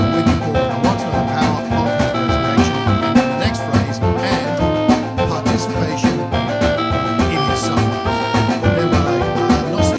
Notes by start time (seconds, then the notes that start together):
Already playing: C3 G3
0.00 A#3 E4
0.11 A#3 E4 G4 C5 E5 G5, muted upright bass stroke, snare
0.25 E2 G3 A#3 E4 G4 C5 E5 G5, kick, snare, hi-hat pedal
0.40 A#3 E4 G4 C5 E5 G5, snare
0.54 C2 C3 G3 A#3 C4 E4 G4 C5 E5 G5, kick, snare
0.69 A#3 E4 G4 C5 E5 G5, muted upright bass stroke, snare
0.83 A1 G3 A#3 E4 G4 C5 E5 G5, kick, snare, hi-hat pedal
0.98 A#3 E4 G4 C5 E5 G5, snare
1.05 snare
1.12 A#1 C3 G3 A#3 E4 G4 C5 E5 G5, kick, snare
1.26 A#3 E4 G4 C5 E5 G5, muted upright bass stroke, snare
1.40 A1 G3 A#3 E4 G4 C5 E5 G5, kick, snare, hi-hat pedal
1.55 A#3 E4 G4 C5 E5 G5, muted upright bass stroke, snare
1.63 snare
1.70 G1 C3 G3 A#3 E4 G4 C5 E5 G5, kick, snare
1.85 A#3 D4 E4 G4 C5 E5 G5, muted upright bass stroke, snare
1.99 C2 G3 A#3 E4 G4 C5 E5 G5, kick, snare, hi-hat pedal
2.13 A#3 E4 G4 C5 E5 G5, muted upright bass stroke, snare
2.28 D2 C3 G3 A#3 E4 G4 C5 E5 G5, kick, snare
2.42 A#3 E4 G4 C5 E5 G5, muted upright bass stroke, snare
2.55 E2 G3 A#3 E4 G4 C5 E5 G5, kick, snare, hi-hat pedal
2.71 A#3 E4 G4 C5 E5 A#5, snare
2.79 snare
2.86 G2 C3 G3 A#3 E4 G4 C5 E5 G5, kick, snare
3.00 A#3 E4 G4 C5 E5 A#5, snare
3.15 A#3 C4 E4 C5 E5 G5, kick, snare, hi-hat pedal
3.29 A#3 E4 G4 C5 E5 A#5, muted upright bass stroke, snare
3.37 snare
3.43 A#2 C3 G3 A#3 E4 G4 C5 E5 G5, kick, snare
3.58 A#3 E4 G4 C5 E5 G5, muted upright bass stroke, snare
3.72 G2 G3 A#3 E4 G4 C5 E5 G5, kick, snare, hi-hat pedal
3.87 A#3 E4 G4 C5 E5 G5, snare
4.00 F2 F3 A3 C4 D#4 A4 C5 F5 A5, kick, snare
4.15 C4 D#4 A4 C5 F5 A5, snare
4.30 D2 F3 C4 D#4 A4 C5 F5 A5, kick, snare, hi-hat pedal
4.44 C4 D4 D#4 A4 C5 F5 A5, snare
4.52 snare
4.59 D#2 F3 C4 D#4 A4 C5 F5 A5, kick, snare
4.73 C4 D#4 A4 C5 F5 A5, muted upright bass stroke, snare
4.88 F2 F3 C4 D#4 A4 C5 F5 A5, kick, snare, hi-hat pedal
5.02 C4 D#4 A4 C5 F5 G5, muted upright bass stroke, snare
5.16 F1 F3 C4 D#4 A4 C5 F5 A5, kick, snare
5.30 A3 C4 D#4 A4 C5 F5 A5, muted upright bass stroke, snare
5.45 G1 F3 C4 D#4 A4 C5 F5 A5, kick, snare, hi-hat pedal
5.60 C4 D#4 A4 C5 F5 A5, muted upright bass stroke, snare
5.67 snare
5.74 A1 F3 C4 D#4 A4 C5 F5 A5, kick, snare
5.88 C4 D#4 A4 C5 F5 A5, snare
6.02 A#1 F3 C4 D#4 A4 C5 F5 A5, kick, snare, hi-hat pedal
6.17 C4 D#4 A4 C5 F5 A5, muted upright bass stroke, snare
6.31 C2 C3 G3 A#3 E4 G4 C5 E5 G5, kick, snare
6.45 A#3 E4 G4 C5 E5 G5, muted upright bass stroke, snare
6.49 D4
6.60 D2 G3 A#3 D4 E4 G4 C5 E5 G5, kick, snare, hi-hat pedal
6.75 A#3 E4 G4 C5 E5 G5, snare
6.90 C2 C3 G3 A#3 E4 G4 C5 E5 G5, kick, snare
7.03 A#3 E4 G4 C5 E5 G5, muted upright bass stroke, snare
7.18 E2 G3 A#3 E4 G4 C5 E5 G5, kick, snare, hi-hat pedal
7.33 A#3 E4 G4 C5 E5 G5, snare
7.47 G2 C3 G3 A#3 E4 G4 C5 E5 G5, kick, snare
7.62 A#3 E4 G4 C5 E5 G5, muted upright bass stroke, snare
7.75 A2 G3 A#3 E4 G4 C5 E5 G5, kick, snare, hi-hat pedal
7.90 A#3 E4 G4 C5 E5 G5, snare
8.04 A#2 C3 G3 A#3 E4 G4 A#4 C5 E5 G5, kick, snare
8.18 A#3 E4 G4 C5 E5 G5, muted upright bass stroke, snare
8.32 A2 G3 A#3 E4 G4 C5 E5 G5, kick, snare, hi-hat pedal
8.47 A#3 E4 G4 C5 E5 G5, snare
8.62 G2 D3 F3 B3 D4 F4 G4 B4 D5 G5, kick, snare
8.77 F3 B3 E4 F4 G4 B4 D5 G5, snare
8.90 F2 F3 B3 F4 G4 B4 D5 F5, kick, snare, hi-hat pedal
9.05 F3 B3 F4 G4 B4 D5 G5, snare
9.20 C2 G2 D3 F3 B3 F4 G4 B4 D5 G5, kick, snare
9.35 F3 B3 F4 G4 B4 D5 G5, muted upright bass stroke, snare
9.48 D2 F3 B3 F4 B4 D5 F5, kick, snare, hi-hat pedal
9.63 F3 B3 F4 G4 B4 D5 E5, snare
9.77 F2 F3 C4 D#4 A4 C5 F5 A5, kick, snare
9.92 F4 A4 C5 F5 A5, snare